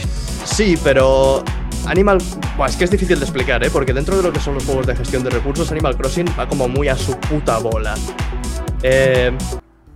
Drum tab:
CC |x---------------|----------------|----------------|----------------|
HH |xooxx-oxxxoxx-ox|xxoxx-oxxooxx-ox|xooxx-oxxxoxx-ox|xxoxx-oxxooxx-ox|
CP |---xx-------x---|----x-------x---|---xx-------x---|----x-------x---|
BD |o---o---o---o---|o---o---o---o---|o---o---o---o---|o---o---o---o---|

CC |----------------|
HH |xooxx-oxxxoxx-ox|
CP |---xx-------x---|
BD |o---o---o---o---|